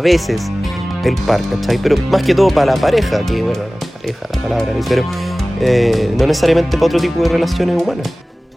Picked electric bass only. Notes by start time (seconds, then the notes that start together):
0.12 G1
0.65 F2
1.17 G1
1.97 C2
2.49 D2
3.02 F2
4.34 C2
4.89 F2
5.39 G1
6.19 C2
6.72 D2
7.25 F2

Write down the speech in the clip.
veces el par, ¿cachai? Pero más que todo para la pareja, que bueno, la pareja, la palabra, Luis, pero eh, no necesariamente para otro tipo de relaciones humanas.